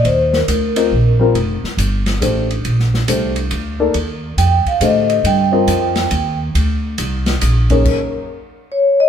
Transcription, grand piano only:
X:1
M:3/4
L:1/8
Q:"Swing" 1/4=138
K:Eblyd
V:1 name="Grand piano"
z3 [CFBe] z [G,CFB] | z4 [A,DGc] z | z2 [A,DGc] z2 [B,EAd] | z4 [D,A,Gc]2- |
[D,A,Gc] [CFBe]3 z2 | z4 z [_G,,B,E_A_d]- | [_G,,B,E_A_d]2 z4 |]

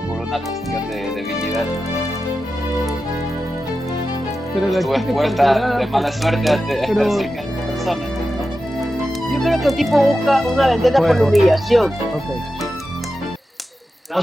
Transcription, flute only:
X:1
M:6/8
L:1/16
Q:3/8=99
K:Dm
V:1 name="Flute"
z12 | [K:Am] z12 | z12 | z12 |
z8 z3 d | e4 b2 a2 g f e2 | d8- d3 d | e4 c'2 b2 a g f2 |
e8- e3 z | [K:Dm] e4 b2 a2 g f e2 | a4 e'2 d'2 c' b a2 |]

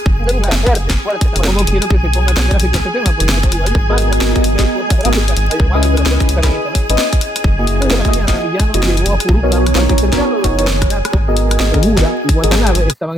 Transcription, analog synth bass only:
X:1
M:4/4
L:1/16
Q:"Swing 16ths" 1/4=130
K:G#m
V:1 name="Analog synth bass" clef=bass
F,,,4 F,,, z F,,, F,,, z3 F,,,3 F,,, z | B,,,4 B,,, z B,,, B,,, z3 F,,, F,,,2 F,,,2 | G,,,4 G,,, z G,,, G,,, z3 G,,,3 G,,, z | C,,4 C,, z C,, C,, z3 G,,, z4 |
F,,,4 F,,, z F,,, F,,, z3 F,,,3 F,,, z | B,,,4 B,,, z B,,, B,,, z2 F,,,4- F,,, z | G,,,4 G,,, z G,,, G,,, z3 G,,,3 G,,, z |]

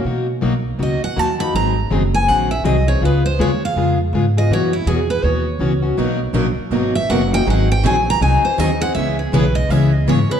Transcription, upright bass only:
X:1
M:4/4
L:1/8
Q:"Swing" 1/4=162
K:B
V:1 name="Upright bass" clef=bass
B,,2 B,,,2 C,, z D,,2 | G,,,2 F,,,2 A,,,2 ^B,,,2 | C,,2 D,,2 ^E,,2 G,,2 | F,,2 E,,2 D,,2 C,,2 |
B,,,2 A,,, z G,,,2 F,,,2 | G,,,2 A,,,2 ^B,,, z D,,2 | C,,2 B,,,2 C,,2 G,, z |]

